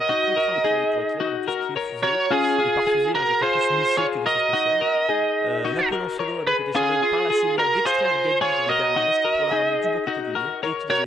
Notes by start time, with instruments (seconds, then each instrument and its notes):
Already playing: lead electric guitar D#5
0.09 clean electric guitar D#4 F#4
0.36 clean electric guitar F#4 A#4
0.64 clean electric guitar D#4 G#4
1.20 clean electric guitar D#4 F#4
1.48 clean electric guitar F#4 A#4
1.76 clean electric guitar A#4 C#5
2.03 clean electric guitar F#4 A#4, lead electric guitar C#5
2.31 clean electric guitar C#4 F4, lead electric guitar G#4
2.58 clean electric guitar F4 G#4
2.87 clean electric guitar F4 G#4
3.15 clean electric guitar F#4 A#4, lead electric guitar A#4
3.42 clean electric guitar F4 G#4, lead electric guitar C5
3.97 clean electric guitar F4 G#4, lead electric guitar C#5
4.26 clean electric guitar F#4 A#4, lead electric guitar D#5
4.53 clean electric guitar D#4 F#4
4.81 clean electric guitar F#4 A#4
5.09 clean electric guitar D#4 G#4
5.65 clean electric guitar D#4 F#4
5.92 clean electric guitar F#4 A#4
6.19 clean electric guitar A#4 C#5
6.47 clean electric guitar G#4 B4, lead electric guitar B4
6.75 clean electric guitar C#4 F4, lead electric guitar G#4
7.03 clean electric guitar F4 G#4
7.30 clean electric guitar F4 G#4
7.58 clean electric guitar F#4 A#4, lead electric guitar A#4
7.85 clean electric guitar F4 G#4, lead electric guitar C5
8.41 clean electric guitar F4 G#4, lead electric guitar C#5
8.69 clean electric guitar F#4 A#4, lead electric guitar D#5
8.96 clean electric guitar D#4 F#4
9.25 clean electric guitar F#4 A#4
9.51 clean electric guitar D#4 G#4
10.07 clean electric guitar D#4 F#4
10.35 clean electric guitar F#4 A#4
10.63 clean electric guitar A#4 C#5
10.90 clean electric guitar F#4 A#4, lead electric guitar C#5